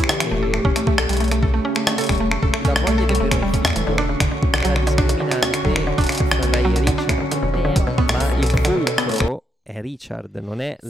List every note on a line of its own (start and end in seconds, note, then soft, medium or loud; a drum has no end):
0.00 0.28 D3 medium
0.00 0.28 E3 medium
0.00 9.28 C#4 medium
0.00 2.05 G4 medium
0.00 9.28 C#5 medium
0.00 finger snap medium
0.09 0.15 D3 medium
0.09 cross-stick loud
0.20 0.30 E3 medium
0.20 finger snap medium
0.20 closed hi-hat medium
0.31 0.60 E1 loud
0.31 3.83 C#3 medium
0.31 0.37 A3 medium
0.31 3.83 A3 medium
0.43 0.53 A4 medium
0.54 0.63 A3 medium
0.54 finger snap medium
0.65 0.73 E1 loud
0.65 0.74 C#4 loud
0.65 kick loud
0.76 0.82 A3 medium
0.76 finger snap medium
0.76 closed hi-hat medium
0.87 0.96 A3 medium
0.87 kick loud
0.98 1.06 B1 medium
0.98 1.04 A4 loud
0.98 finger snap medium
0.98 cross-stick loud
1.09 1.60 B1 medium
1.09 1.15 G3 medium
1.09 closed hi-hat medium
1.13 closed hi-hat medium
1.17 1.30 A3 medium
1.17 closed hi-hat soft
1.20 closed hi-hat soft
1.24 closed hi-hat soft
1.28 1.37 A3 medium
1.28 finger snap medium
1.28 closed hi-hat soft
1.31 closed hi-hat medium
1.43 1.53 A4 medium
1.43 kick loud
1.54 1.63 A3 medium
1.65 1.74 C#4 loud
1.76 1.82 A3 medium
1.76 finger snap medium
1.87 1.96 A3 loud
1.87 cross-stick loud
1.98 2.04 A4 loud
1.98 closed hi-hat medium
2.01 closed hi-hat soft
2.04 closed hi-hat soft
2.09 2.38 E1 loud
2.09 2.15 G3 medium
2.09 3.85 A4 medium
2.09 finger snap medium
2.09 kick medium
2.09 closed hi-hat soft
2.12 closed hi-hat soft
2.15 closed hi-hat soft
2.18 2.30 A3 medium
2.18 closed hi-hat soft
2.31 2.37 A3 medium
2.31 finger snap medium
2.43 2.51 E1 loud
2.43 2.53 A4 medium
2.43 kick loud
2.54 2.63 A3 medium
2.54 finger snap medium
2.65 2.74 C#4 loud
2.65 kick loud
2.65 closed hi-hat soft
2.76 2.84 B1 medium
2.76 2.82 A3 medium
2.76 cross-stick loud
2.87 3.20 B1 medium
2.87 2.96 A3 loud
2.87 finger snap soft
2.87 closed hi-hat medium
2.98 3.04 A4 loud
3.09 3.15 G3 medium
3.09 finger snap soft
3.15 closed hi-hat medium
3.20 3.60 E1 loud
3.20 3.26 A3 medium
3.31 3.41 C#4 medium
3.31 finger snap medium
3.31 kick medium
3.31 closed hi-hat medium
3.43 3.52 G3 loud
3.54 3.59 C#4 medium
3.54 kick medium
3.54 closed hi-hat soft
3.65 3.73 E2 medium
3.65 3.74 C#4 medium
3.65 finger snap soft
3.65 cross-stick loud
3.68 finger snap soft
3.70 finger snap soft
3.73 3.84 E1 medium
3.73 3.86 E3 medium
3.73 finger snap soft
3.73 closed hi-hat medium
3.87 4.15 E1 loud
3.87 3.96 D3 loud
3.87 9.28 D3 medium
3.87 9.28 C#4 medium
3.87 7.39 F#4 loud
3.98 4.04 D4 loud
3.98 finger snap medium
4.09 4.15 C#3 medium
4.20 4.28 E1 loud
4.20 4.30 D3 medium
4.20 finger snap medium
4.20 kick loud
4.20 closed hi-hat medium
4.31 4.37 D3 medium
4.43 4.52 D2 medium
4.43 kick loud
4.54 4.62 B1 medium
4.54 4.63 D3 medium
4.54 finger snap soft
4.54 cross-stick loud
4.56 finger snap soft
4.58 finger snap soft
4.60 finger snap soft
4.63 5.15 B1 medium
4.63 4.74 F#3 medium
4.63 finger snap soft
4.63 closed hi-hat medium
4.76 4.82 D3 medium
4.76 finger snap medium
4.87 4.96 D3 loud
4.87 closed hi-hat soft
4.98 5.04 D4 loud
4.98 finger snap medium
4.98 kick loud
5.09 5.15 C#3 medium
5.09 closed hi-hat medium
5.20 5.30 D3 medium
5.31 5.37 D3 medium
5.31 finger snap medium
5.31 closed hi-hat medium
5.43 5.52 D2 medium
5.43 cross-stick loud
5.54 5.63 D3 medium
5.54 finger snap soft
5.54 closed hi-hat medium
5.65 5.93 E1 loud
5.65 5.74 F#3 loud
5.65 kick medium
5.76 5.82 D3 medium
5.76 finger snap medium
5.87 5.96 D3 loud
5.98 6.06 E1 loud
5.98 6.04 D4 loud
5.98 kick loud
5.98 closed hi-hat soft
6.01 closed hi-hat soft
6.04 closed hi-hat soft
6.07 6.15 C#3 medium
6.07 finger snap medium
6.07 closed hi-hat soft
6.09 closed hi-hat soft
6.12 closed hi-hat soft
6.15 closed hi-hat medium
6.18 6.30 D3 medium
6.18 kick loud
6.18 closed hi-hat medium
6.31 6.39 B1 loud
6.31 6.37 D3 medium
6.31 finger snap medium
6.31 cross-stick loud
6.43 6.93 B1 medium
6.43 6.52 D2 medium
6.43 closed hi-hat medium
6.54 6.63 D3 medium
6.54 finger snap medium
6.65 6.74 F#3 loud
6.76 6.82 D3 medium
6.76 closed hi-hat medium
6.87 6.96 D3 loud
6.87 finger snap medium
6.87 kick medium
6.87 closed hi-hat medium
6.98 7.04 D4 loud
7.09 7.15 C#3 medium
7.09 finger snap medium
7.09 kick medium
7.09 closed hi-hat soft
7.20 7.30 D3 medium
7.31 7.37 D3 medium
7.31 closed hi-hat medium
7.43 7.71 E1 loud
7.43 7.52 B2 medium
7.43 9.19 A4 loud
7.54 7.63 B2 medium
7.65 7.74 D3 loud
7.76 7.84 E1 medium
7.76 7.82 B2 medium
7.76 kick loud
7.76 closed hi-hat medium
7.87 7.96 B2 loud
7.98 8.04 B3 loud
7.98 kick loud
8.09 8.17 B1 loud
8.09 8.15 A2 medium
8.09 finger snap medium
8.09 cross-stick loud
8.20 8.71 B1 medium
8.20 8.30 B2 medium
8.20 closed hi-hat medium
8.31 8.37 B2 medium
8.43 8.52 B2 medium
8.43 finger snap soft
8.43 closed hi-hat soft
8.46 finger snap soft
8.46 closed hi-hat soft
8.50 8.63 B2 medium
8.50 kick loud
8.50 closed hi-hat soft
8.57 finger snap soft
8.65 8.74 D3 loud
8.65 finger snap medium
8.65 closed hi-hat medium
8.76 8.82 B2 medium
8.87 8.96 B2 loud
8.87 finger snap medium
8.87 closed hi-hat medium
8.98 9.04 B3 loud
8.98 cross-stick loud
9.09 9.15 A2 medium
9.09 closed hi-hat soft
9.12 closed hi-hat soft
9.14 closed hi-hat soft
9.16 closed hi-hat soft
9.18 9.28 E1 loud
9.18 9.28 B2 medium
9.18 9.28 B4 medium
9.18 finger snap medium
9.18 kick medium
9.18 closed hi-hat medium